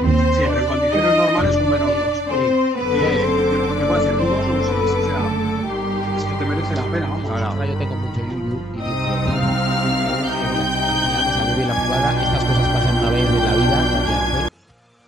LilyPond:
<<
  \new Staff \with { instrumentName = "Violin section" } { \time 6/8 \key c \minor \tempo 4. = 42 r4 ees'''8 r4 d'''8 | d'''4. d'''4. | c'''4. b''4. | ees'''8 f'''4 g'''4. |
aes'''8 g'''4 g'''4 aes'''8 | }
  \new Staff \with { instrumentName = "Violin section" } { \time 6/8 \key c \minor c''8 d''8 ees''8 d''4 c''8 | b'8 c''8 d''8 c''8 b'8 a'8 | g'4. r4. | ees''8 f''4 g''4. |
aes''8 g''4 g''4 aes''8 | }
  \new Staff \with { instrumentName = "Viola section" } { \time 6/8 \key c \minor << { r4 g'8 r4 aes'8 | a'4. a'4. | g'4. d8 ees8 f8 | ees'2. |
f'2. | } \\ { r4 g8 r4 d8 | d4. d4. | ees4. r4. | c'4. ees'8 ees'8 d'8~ |
d'4. d'4. | } >> }
  \new Staff \with { instrumentName = "Cello section" } { \time 6/8 \key c \minor c'8 d'8 ees'8 d'4 c'8 | b8 c'8 d'8 c'8 b8 a8 | g4. r4. | c2. |
b,2. | }
  \new Staff \with { instrumentName = "Double bass section" } { \clef bass \time 6/8 \key c \minor ees,4. f,,4. | fis,,2. | g,,4. g,,4. | c,2. |
b,,2. | }
>>